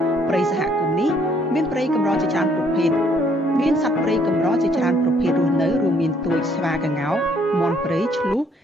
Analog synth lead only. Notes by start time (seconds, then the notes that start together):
Already playing: E4
0.31 G#4
0.57 G#4
1.11 F#4
1.88 D#4
2.33 E4
2.40 D#4
2.66 E4
3.18 C#4
3.44 C#4
3.70 D#4
3.96 E4
4.75 B3
5.27 C#4
7.10 C#5
7.36 G#4
7.71 C#5
8.05 B4